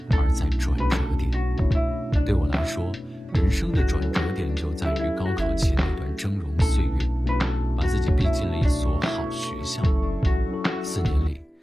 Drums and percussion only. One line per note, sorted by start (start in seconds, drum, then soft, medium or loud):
0.11 kick loud
0.11 closed hi-hat medium
0.52 closed hi-hat medium
0.78 closed hi-hat soft
0.92 snare loud
0.92 clap medium
0.92 closed hi-hat medium
1.33 closed hi-hat medium
1.58 kick medium
1.58 closed hi-hat soft
1.71 kick medium
1.71 closed hi-hat medium
2.13 kick medium
2.13 closed hi-hat medium
2.54 snare loud
2.54 clap medium
2.54 closed hi-hat medium
2.94 closed hi-hat medium
3.35 kick loud
3.35 closed hi-hat medium
3.74 kick medium
3.74 closed hi-hat medium
4.02 closed hi-hat soft
4.16 snare loud
4.16 clap medium
4.16 closed hi-hat medium
4.57 closed hi-hat medium
4.82 closed hi-hat soft
4.96 closed hi-hat medium
5.38 closed hi-hat medium
5.63 kick medium
5.78 snare loud
5.78 clap medium
5.78 closed hi-hat medium
6.18 closed hi-hat medium
6.59 kick loud
6.59 closed hi-hat medium
7.00 closed hi-hat medium
7.27 closed hi-hat soft
7.40 snare loud
7.40 clap medium
7.40 closed hi-hat medium
7.81 closed hi-hat medium
8.07 kick medium
8.07 closed hi-hat soft
8.20 kick medium
8.20 closed hi-hat medium
8.61 kick medium
8.61 closed hi-hat medium
9.03 snare loud
9.03 clap medium
9.03 closed hi-hat medium
9.43 closed hi-hat medium
9.84 kick loud
9.84 closed hi-hat medium
10.23 kick medium
10.23 closed hi-hat medium
10.65 snare loud
10.65 clap medium
10.65 closed hi-hat medium
11.05 kick medium
11.05 closed hi-hat medium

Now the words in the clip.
而在转折点。对我来说，人生的转折点就在于高考前那段峥嵘岁月，把自己逼进了一所好学校。四年里，